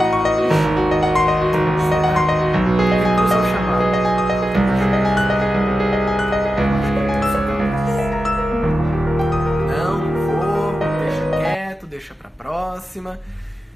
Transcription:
0.00 0.54 A1 loud
0.00 0.54 A2 medium
0.00 0.38 F#4 medium
0.00 0.25 D#5 medium
0.00 0.53 F#5 loud
0.00 0.13 C#6 loud
0.13 0.33 C#6 loud
0.25 0.45 D#5 loud
0.38 0.51 F#4 medium
0.50 1.49 G#1 loud
0.64 0.84 D#2 medium
0.77 0.97 F#4 loud
0.91 1.11 D#5 medium
1.03 1.23 F#5 loud
1.15 1.35 C6 loud
1.28 1.48 D#5 medium
1.42 1.61 F#4 medium
1.54 2.51 G#1 loud
1.67 1.86 D#2 medium
1.79 1.98 F#4 loud
1.92 2.11 D#5 medium
2.04 2.23 F#5 loud
2.16 2.36 C6 loud
2.29 2.48 D#5 loud
2.41 2.53 F#4 medium
2.54 3.51 B1 loud
2.66 2.86 B2 medium
2.79 2.99 G#4 loud
2.92 3.11 D#5 medium
3.05 3.24 G#5 loud
3.18 3.37 D#6 loud
3.31 3.50 D#5 loud
3.43 3.63 G#4 medium
3.56 4.52 B1 medium
3.69 3.88 B2 medium
3.80 4.00 G#4 medium
3.94 4.12 D#5 loud
4.05 4.24 G#5 loud
4.18 4.37 D#6 loud
4.30 4.49 D#5 medium
4.42 4.54 G#4 medium
4.55 5.52 C2 loud
4.68 4.87 C3 medium
4.81 5.00 G#4 medium
4.93 5.12 D#5 medium
5.05 5.25 G#5 loud
5.17 5.37 F#6 loud
5.30 5.50 D#5 medium
5.41 5.62 G#4 medium
5.54 6.54 C2 medium
5.67 5.88 C3 medium
5.80 6.01 G#4 medium
5.93 6.14 D#5 medium
6.07 6.27 G#5 medium
6.19 6.40 F#6 medium
6.32 6.53 D#5 medium
6.45 6.58 G#4 medium
6.58 7.56 C#2 loud
6.71 6.91 G#2 medium
6.83 7.04 G#4 medium
6.97 7.16 C#5 medium
7.09 7.29 G#5 medium
7.22 7.42 E6 loud
7.35 7.55 C#5 medium
7.48 7.60 G#4 medium
7.59 8.62 C#2 medium
7.73 7.94 C#3 medium
7.87 8.07 A#4 medium
7.99 8.20 E5 medium
8.12 8.33 A#5 medium
8.25 8.46 E6 loud
8.38 8.60 A#4 medium
8.51 8.65 A#3 medium
8.63 9.69 D#1 medium
8.63 9.69 D#2 medium
8.78 9.00 A#2 medium
8.93 9.14 G4 medium
9.07 9.28 A#4 medium
9.19 9.41 G5 medium
9.32 9.54 D#6 medium
9.46 9.68 A#4 medium
9.59 9.81 G4 medium
9.73 10.77 D#2 medium
9.87 10.09 A#2 medium
10.01 10.23 G4 medium
10.15 10.36 A#4 medium
10.28 10.49 G5 medium
10.42 10.63 D#6 medium
10.55 10.76 A#4 medium
10.69 10.81 G4 medium
10.81 11.55 G#1 medium
10.81 11.02 D#5 medium
10.94 11.15 B4 medium
11.08 11.28 B3 medium
11.08 11.20 C#5 medium
11.20 11.40 B4 medium
11.33 11.53 D#5 medium
11.45 11.55 G#5 medium

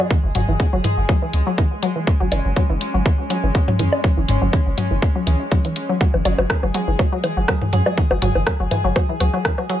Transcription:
0.00 9.80 G#3 medium
0.00 2.10 G#4 medium
0.11 0.14 E3 medium
0.11 kick loud
0.24 0.31 F#1 medium
0.35 0.44 F#1 medium
0.35 0.41 F#3 loud
0.35 closed hi-hat medium
0.35 mid tom medium
0.48 0.56 F#1 medium
0.48 0.52 E3 medium
0.60 kick loud
0.73 0.80 F#1 medium
0.73 0.78 F#3 loud
0.84 0.88 E3 medium
0.84 closed hi-hat medium
0.84 mid tom medium
0.97 1.05 F#1 medium
1.09 1.15 F#3 loud
1.09 kick loud
1.22 1.25 E3 medium
1.33 1.42 C#2 medium
1.33 closed hi-hat medium
1.47 1.52 F#3 loud
1.58 1.62 E3 medium
1.58 kick loud
1.83 1.88 F#3 loud
1.83 closed hi-hat medium
1.96 1.99 E3 medium
2.07 6.03 C#4 medium
2.07 kick loud
2.20 2.28 F#1 medium
2.20 2.25 F#3 loud
2.32 2.40 F#1 medium
2.32 2.36 E3 medium
2.32 closed hi-hat medium
2.32 low woodblock medium
2.45 2.52 F#1 medium
2.56 2.62 F#3 loud
2.56 kick loud
2.70 2.77 F#1 medium
2.70 2.73 E3 medium
2.81 closed hi-hat medium
2.94 3.02 F#1 medium
2.94 2.99 F#3 loud
3.06 3.09 E3 medium
3.06 kick loud
3.30 3.36 F#3 loud
3.30 closed hi-hat medium
3.43 3.51 F#1 medium
3.43 3.47 E3 medium
3.55 kick loud
3.68 3.73 F#3 loud
3.68 mid tom medium
3.79 3.88 F#2 medium
3.79 3.83 E3 medium
3.79 closed hi-hat medium
3.93 low woodblock medium
4.04 4.10 F#3 loud
4.04 kick loud
4.17 4.25 F#1 loud
4.17 4.20 E3 medium
4.28 4.37 F#1 medium
4.28 closed hi-hat medium
4.28 mid tom medium
4.42 4.49 F#1 medium
4.42 4.47 F#3 loud
4.53 4.57 E3 medium
4.53 kick loud
4.66 4.74 F#1 medium
4.78 4.83 F#3 loud
4.78 closed hi-hat medium
4.78 mid tom medium
4.91 4.98 F#1 medium
4.91 4.94 E3 medium
5.02 kick loud
5.15 5.20 F#3 loud
5.27 5.36 C#2 medium
5.27 5.31 E3 medium
5.27 closed hi-hat medium
5.52 5.57 F#3 loud
5.52 kick loud
5.65 5.68 E3 medium
5.65 closed hi-hat soft
5.76 closed hi-hat medium
5.89 5.94 F#3 loud
6.01 6.06 F#3 loud
6.01 9.80 G#4 medium
6.01 kick loud
6.14 6.21 F#1 loud
6.14 6.17 E3 medium
6.14 high bongo soft
6.25 6.34 F#1 medium
6.25 6.28 F#3 loud
6.25 closed hi-hat medium
6.25 low woodblock medium
6.38 6.46 F#1 medium
6.38 6.43 F#3 medium
6.38 high bongo medium
6.50 6.54 E3 medium
6.50 kick loud
6.50 cross-stick medium
6.63 6.70 F#1 medium
6.63 6.65 F#3 loud
6.63 high bongo soft
6.74 6.80 F#3 loud
6.74 closed hi-hat medium
6.88 6.95 F#1 medium
6.88 6.91 E3 medium
6.99 7.01 F#3 loud
6.99 kick loud
6.99 high bongo soft
7.12 7.17 F#3 loud
7.24 7.28 E3 medium
7.24 closed hi-hat medium
7.24 high bongo medium
7.37 7.44 F#1 medium
7.37 7.39 F#3 loud
7.48 7.54 F#3 loud
7.48 kick loud
7.48 cross-stick medium
7.48 high bongo soft
7.62 7.65 E3 medium
7.62 mid tom medium
7.73 7.81 F#2 medium
7.73 7.75 F#3 loud
7.73 closed hi-hat medium
7.86 7.91 F#3 loud
7.86 high bongo soft
7.86 low woodblock medium
7.98 8.01 E3 medium
7.98 kick loud
8.11 8.18 F#1 loud
8.11 8.13 F#3 loud
8.11 high bongo medium
8.22 8.31 F#1 medium
8.22 8.28 F#3 loud
8.22 closed hi-hat medium
8.22 mid tom medium
8.35 8.43 F#1 medium
8.35 8.39 E3 medium
8.35 high bongo soft
8.47 8.49 F#3 loud
8.47 kick loud
8.47 cross-stick medium
8.60 8.67 F#1 medium
8.60 8.65 F#3 loud
8.71 8.75 E3 medium
8.71 closed hi-hat medium
8.71 mid tom medium
8.71 high bongo soft
8.84 8.92 F#1 medium
8.84 8.86 F#3 loud
8.96 9.01 F#3 loud
8.96 kick loud
8.96 high bongo medium
9.09 9.12 E3 medium
9.20 9.29 C#2 medium
9.20 9.23 F#3 loud
9.20 closed hi-hat medium
9.20 high bongo soft
9.33 9.38 F#3 loud
9.45 9.49 E3 medium
9.45 kick loud
9.45 cross-stick medium
9.58 9.60 F#3 loud
9.58 high bongo soft
9.70 9.75 F#3 medium
9.70 closed hi-hat medium

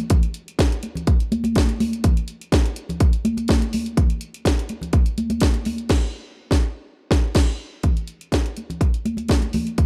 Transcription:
0.10 kick loud
0.10 closed hi-hat loud
0.10 muted conga soft
0.10 low conga medium
0.23 closed hi-hat soft
0.34 closed hi-hat medium
0.48 closed hi-hat medium
0.59 kick loud
0.59 snare loud
0.59 closed hi-hat medium
0.72 closed hi-hat soft
0.83 closed hi-hat medium
0.83 muted conga soft
0.95 closed hi-hat soft
0.95 low conga medium
1.07 kick loud
1.07 closed hi-hat medium
1.07 muted conga soft
1.20 closed hi-hat soft
1.32 closed hi-hat medium
1.32 muted conga soft
1.32 high conga medium
1.44 closed hi-hat soft
1.44 high conga medium
1.55 kick loud
1.55 snare loud
1.55 closed hi-hat medium
1.55 muted conga soft
1.55 high conga medium
1.69 closed hi-hat soft
1.80 open hi-hat medium
1.80 muted conga soft
1.80 high conga medium
1.93 closed hi-hat medium
2.04 kick loud
2.04 closed hi-hat medium
2.04 low conga medium
2.17 closed hi-hat soft
2.28 closed hi-hat medium
2.41 closed hi-hat medium
2.52 kick loud
2.52 snare loud
2.52 closed hi-hat medium
2.52 muted conga soft
2.66 closed hi-hat soft
2.76 closed hi-hat medium
2.89 closed hi-hat soft
2.89 low conga medium
3.00 kick loud
3.00 closed hi-hat medium
3.13 closed hi-hat soft
3.25 closed hi-hat medium
3.25 muted conga soft
3.25 high conga medium
3.37 closed hi-hat soft
3.37 high conga medium
3.48 kick loud
3.48 snare loud
3.48 closed hi-hat medium
3.48 high conga medium
3.62 closed hi-hat soft
3.73 open hi-hat medium
3.73 muted conga soft
3.73 high conga medium
3.86 closed hi-hat medium
3.97 kick loud
3.97 closed hi-hat loud
3.97 low conga medium
4.10 closed hi-hat soft
4.21 closed hi-hat medium
4.34 closed hi-hat medium
4.45 kick loud
4.45 snare loud
4.45 closed hi-hat medium
4.45 muted conga soft
4.59 closed hi-hat soft
4.69 closed hi-hat medium
4.69 muted conga soft
4.81 closed hi-hat soft
4.81 low conga medium
4.93 kick loud
4.93 closed hi-hat medium
4.93 muted conga soft
5.06 closed hi-hat soft
5.18 closed hi-hat medium
5.18 high conga medium
5.30 closed hi-hat medium
5.30 high conga medium
5.40 kick loud
5.40 snare loud
5.40 closed hi-hat medium
5.40 muted conga soft
5.40 high conga medium
5.54 closed hi-hat soft
5.65 open hi-hat medium
5.65 high conga medium
5.78 closed hi-hat soft
5.89 kick loud
5.89 snare loud
5.89 crash medium
6.51 kick loud
6.51 snare loud
7.11 kick loud
7.11 snare loud
7.35 kick loud
7.35 snare loud
7.35 crash medium
7.83 kick loud
7.83 closed hi-hat medium
7.83 muted conga soft
7.83 low conga medium
7.97 closed hi-hat soft
8.07 closed hi-hat medium
8.21 closed hi-hat soft
8.32 kick medium
8.32 snare medium
8.32 closed hi-hat medium
8.46 closed hi-hat soft
8.57 closed hi-hat medium
8.57 muted conga soft
8.70 closed hi-hat soft
8.70 low conga medium
8.81 kick loud
8.81 closed hi-hat medium
8.94 closed hi-hat soft
9.05 closed hi-hat medium
9.05 muted conga soft
9.05 high conga medium
9.17 closed hi-hat soft
9.17 high conga medium
9.28 kick loud
9.28 snare loud
9.28 closed hi-hat medium
9.28 high conga medium
9.42 closed hi-hat soft
9.42 high conga soft
9.53 open hi-hat medium
9.53 muted conga soft
9.53 high conga medium
9.53 low conga medium
9.67 closed hi-hat soft
9.78 kick loud
9.78 closed hi-hat medium
9.78 muted conga soft
9.78 low conga medium

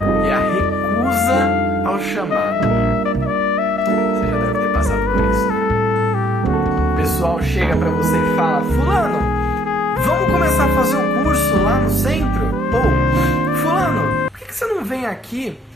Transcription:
0.00 0.51 D#5 medium
0.05 0.25 F1 loud
0.05 1.15 G3 medium
0.05 1.15 C4 medium
0.05 1.15 D#4 medium
0.05 1.16 F4 medium
0.09 0.16 G#4 medium
0.16 1.20 A4 medium
0.39 muted upright bass stroke soft
0.49 0.70 D5 medium
0.59 1.82 F2 medium
0.71 1.05 D5 medium
1.03 1.98 F5 loud
1.32 2.42 G3 medium
1.32 2.42 D4 medium
1.32 2.43 D#4 medium
1.32 2.43 F4 medium
1.36 2.44 A4 medium
2.31 2.53 D#5 loud
2.51 3.05 E5 loud
2.60 2.91 A#1 loud
2.60 3.70 G3 medium
2.60 3.70 A#3 medium
2.60 3.71 D4 medium
2.60 3.71 F4 medium
2.60 2.71 A4 medium
2.70 3.75 A#4 medium
3.05 3.12 D5 loud
3.15 3.25 C2 medium
3.21 3.28 E5 medium
3.26 3.60 D5 loud
3.58 3.77 E5 loud
3.78 4.34 E5 medium
3.87 4.97 G3 medium
3.87 4.98 A#3 medium
3.87 4.98 D4 medium
3.87 4.99 F4 medium
3.91 3.98 A4 medium
3.98 5.03 A#4 medium
4.22 4.51 A#1 medium
4.33 4.53 D5 medium
4.54 4.88 D5 medium
4.75 4.85 D2 medium
4.86 5.14 G1 medium
4.86 5.08 A#4 medium
5.07 5.51 B4 loud
5.15 5.36 A1 loud
5.15 6.25 G3 medium
5.15 6.25 A3 medium
5.15 6.26 C4 medium
5.15 6.27 E4 medium
5.19 6.27 A4 medium
5.50 6.16 A4 loud
5.50 muted upright bass stroke soft
5.70 6.41 A2 medium
6.14 6.48 G4 medium
6.43 6.63 D2 medium
6.43 7.53 F#3 medium
6.43 7.53 A#3 medium
6.43 7.54 C4 medium
6.43 7.54 D4 medium
6.43 7.41 F#4 medium
6.47 6.54 G#4 medium
6.53 7.58 A4 medium
6.66 6.76 D3 medium
6.77 6.95 D2 medium
6.97 7.08 E2 medium
7.09 7.27 D2 medium
7.41 7.61 C2 medium
7.61 7.71 D2 medium
7.70 8.20 E2 loud
7.70 7.99 E3 medium
7.70 8.00 G#3 medium
7.70 8.00 B3 medium
7.70 8.01 D#4 medium
7.75 8.01 G#4 medium
7.75 8.63 B4 loud
8.03 9.12 E3 medium
8.03 9.13 G#3 medium
8.03 9.13 B3 medium
8.03 9.14 D#4 medium
8.07 8.14 A#4 medium
8.13 9.18 G#4 medium
8.25 muted upright bass stroke soft
8.63 8.71 B4 medium
8.69 8.97 C#2 medium
8.69 9.03 A#4 medium
9.01 9.64 G#4 medium
9.01 muted upright bass stroke soft
9.20 9.49 B1 medium
9.65 9.98 G#4 medium
9.96 10.25 B1 medium
9.96 10.94 C5 loud
10.26 10.76 D2 medium
10.26 10.55 F3 medium
10.26 10.55 G#3 medium
10.26 10.56 C4 medium
10.26 10.56 D4 medium
10.26 10.57 G#4 medium
10.58 11.52 F3 medium
10.58 11.53 G#3 medium
10.58 11.55 C4 medium
10.58 11.55 D4 medium
10.58 11.56 G#4 medium
10.81 muted upright bass stroke soft
10.92 11.24 D5 loud
11.24 11.53 D2 medium
11.24 11.90 D5 loud
11.53 12.15 G1 medium
11.53 12.63 F3 medium
11.53 12.64 G#3 medium
11.53 11.63 A#3 medium
11.53 12.65 D4 medium
11.58 12.65 G4 medium
11.62 12.68 B3 medium
12.20 12.48 G#1 medium
12.20 12.49 G4 medium
12.52 13.49 C5 loud
12.72 12.82 B1 medium
12.81 13.31 C2 medium
12.81 13.10 D#3 medium
12.81 13.10 A#3 medium
12.81 13.11 C4 medium
12.81 13.11 D4 medium
12.85 13.12 F4 medium
13.13 14.23 D#3 medium
13.13 14.23 A#3 medium
13.13 14.24 C4 medium
13.13 14.24 D4 medium
13.17 14.25 F4 medium
13.36 muted upright bass stroke soft
13.48 13.81 D5 medium
13.79 14.08 A1 medium
13.79 14.28 C5 loud
14.11 muted upright bass stroke soft

